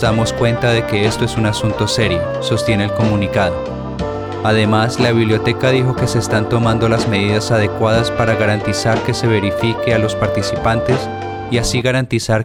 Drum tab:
RD |xxxxxxxxxxxx|xxxxxxxxxxxx|xxxxxxxxxxxx|
SD |---o-o---o--|---o-o---o--|---o-o---o--|
BD |o-----o-o---|o-----o-o---|o-----o-o---|